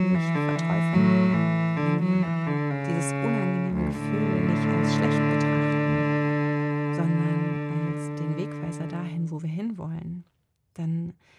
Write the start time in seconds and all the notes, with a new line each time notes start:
Already playing: F#3
0.14 E3
0.35 D3
0.55 E3
0.94 A2 F#3
1.34 E3
1.77 D3
2.02 F#3
2.23 E3
2.46 D3
2.70 C#3
3.73 D2
3.97 A2 D3